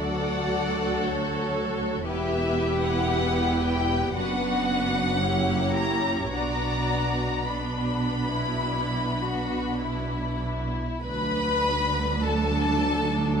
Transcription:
0.00 2.04 D2 soft
0.00 2.04 F#3 soft
0.00 2.04 F#4 medium
0.00 2.03 A4 medium
0.00 1.02 D5 soft
0.00 1.57 F#5 medium
1.03 2.07 C#5 soft
2.06 4.12 E1 soft
2.06 4.12 E2 soft
2.06 4.12 B3 medium
2.06 4.12 E4 medium
2.06 4.12 G4 medium
2.06 4.11 B4 soft
2.06 2.80 E5 medium
2.83 3.62 F#5 medium
3.62 4.16 G5 medium
4.15 6.33 F#1 soft
4.15 6.33 F#2 soft
4.15 5.19 B3 soft
4.15 5.19 D4 soft
4.15 5.20 F#4 soft
4.15 5.20 B4 soft
4.15 5.73 F#5 medium
5.20 6.32 A#3 soft
5.20 6.33 E4 soft
5.20 6.33 G4 soft
5.20 6.31 C#5 soft
5.77 6.32 A#5 medium
6.32 10.77 B1 soft
6.32 10.77 B2 soft
6.32 7.45 B3 soft
6.32 7.46 D4 soft
6.32 7.46 F#4 soft
6.32 7.48 D5 soft
6.32 7.46 A#5 medium
7.47 10.77 B3 soft
7.47 8.30 D4 soft
7.47 10.77 D4 soft
7.47 10.41 B5 soft
8.33 9.21 E4 soft
9.21 9.81 F#4 soft
9.80 11.00 E4 soft
11.02 13.40 D2 soft
11.02 13.40 F#3 medium
11.02 13.40 D4 medium
11.02 12.21 B4 medium
11.02 12.20 B5 medium
12.23 13.40 A4 medium
12.23 13.40 A5 medium

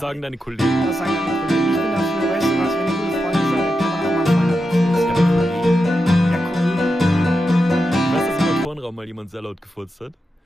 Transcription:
0.59 0.82 C3 medium
0.59 0.82 G3 medium
0.59 0.83 D4 medium
0.59 0.81 E4 medium
0.59 0.80 G4 medium
0.81 1.05 D4 soft
0.81 1.05 E4 soft
0.81 1.05 G4 soft
1.05 1.28 G3 medium
1.05 1.28 D4 medium
1.05 1.27 E4 medium
1.05 1.26 G4 medium
1.27 1.48 D4 soft
1.27 1.49 E4 soft
1.27 1.49 G4 soft
1.48 1.73 C3 medium
1.48 1.73 G3 medium
1.48 1.73 D4 medium
1.48 1.74 E4 medium
1.48 1.73 G4 medium
1.74 1.97 D4 soft
1.74 1.97 E4 soft
1.74 1.97 G4 soft
1.96 2.19 G3 medium
1.96 2.20 D4 medium
1.96 2.20 E4 medium
1.96 2.19 G4 medium
2.20 2.41 D4 soft
2.20 2.41 E4 soft
2.20 2.42 G4 soft
2.40 2.64 C3 medium
2.40 2.65 G3 medium
2.40 2.65 D4 medium
2.40 2.64 E4 medium
2.40 2.63 G4 medium
2.64 2.88 D4 soft
2.64 2.88 E4 soft
2.64 2.88 G4 soft
2.87 3.11 G3 medium
2.87 3.12 D4 medium
2.87 3.12 E4 medium
2.87 3.10 G4 medium
3.11 3.33 D4 soft
3.11 3.33 E4 soft
3.11 3.33 G4 soft
3.33 3.57 C3 medium
3.33 3.57 G3 medium
3.33 3.57 D4 medium
3.33 3.57 E4 medium
3.33 3.56 G4 medium
3.57 3.79 D4 soft
3.57 3.80 E4 soft
3.57 3.80 G4 soft
3.79 4.03 G3 medium
3.79 4.03 D4 medium
3.79 4.02 E4 medium
3.79 4.00 G4 medium
4.01 4.25 D4 soft
4.01 4.26 E4 soft
4.01 4.25 G4 soft
4.25 4.49 A#2 medium
4.25 4.48 D3 medium
4.25 4.49 F3 medium
4.25 4.49 A#3 medium
4.25 4.49 D4 medium
4.25 4.48 A#4 medium
4.49 4.69 F3 soft
4.49 4.71 A#3 soft
4.49 4.71 D4 soft
4.49 4.72 A#4 medium
4.71 4.94 F3 medium
4.71 4.95 A#3 medium
4.71 4.93 D4 medium
4.71 4.92 A#4 medium
4.94 5.16 F3 soft
4.94 5.15 A#3 soft
4.94 5.15 D4 soft
4.94 5.15 A#4 soft
5.15 5.39 A#2 medium
5.15 5.39 D3 medium
5.15 5.40 F3 medium
5.15 5.39 A#3 medium
5.15 5.39 D4 medium
5.15 5.37 A#4 medium
5.38 5.61 F3 soft
5.38 5.62 A#3 soft
5.38 5.62 D4 soft
5.38 5.62 A#4 soft
5.62 5.86 F3 medium
5.62 5.85 A#3 medium
5.62 5.84 D4 medium
5.62 5.84 A#4 medium
5.84 6.06 F3 soft
5.84 6.07 B3 soft
5.84 6.07 D4 soft
5.84 6.07 B4 medium
6.06 6.30 G2 medium
6.06 6.31 D3 medium
6.06 6.31 F3 medium
6.06 6.31 B3 medium
6.06 6.32 D4 medium
6.06 6.31 B4 medium
6.32 6.52 F3 soft
6.32 6.53 B3 soft
6.32 6.55 D4 soft
6.32 6.55 B4 soft
6.54 6.77 F3 medium
6.54 6.77 B3 medium
6.54 6.77 D4 medium
6.54 6.76 B4 medium
6.77 6.99 F3 soft
6.77 6.99 B3 soft
6.77 7.00 D4 soft
6.77 7.00 B4 soft
7.00 7.23 G2 medium
7.00 7.23 D3 medium
7.00 7.23 F3 medium
7.00 7.23 B3 medium
7.00 7.23 D4 medium
7.00 7.23 B4 medium
7.24 7.46 F3 soft
7.24 7.47 B3 soft
7.24 7.47 D4 soft
7.24 7.47 B4 soft
7.47 7.70 F3 medium
7.47 7.69 B3 medium
7.47 7.69 D4 medium
7.47 7.68 B4 medium
7.70 7.92 F3 soft
7.70 7.92 B3 soft
7.70 7.91 D4 medium
7.70 7.92 B4 medium
7.92 8.15 C3 medium
7.92 8.15 G3 medium
7.92 8.15 D4 medium
7.92 8.16 E4 medium
7.92 8.14 G4 medium
8.15 8.39 D4 soft
8.15 8.39 E4 soft
8.15 8.38 G4 medium
8.39 8.61 C3 medium
8.39 8.61 G3 medium
8.39 8.62 D4 medium
8.39 8.62 E4 medium
8.39 8.60 G4 medium
8.62 8.65 G4 soft

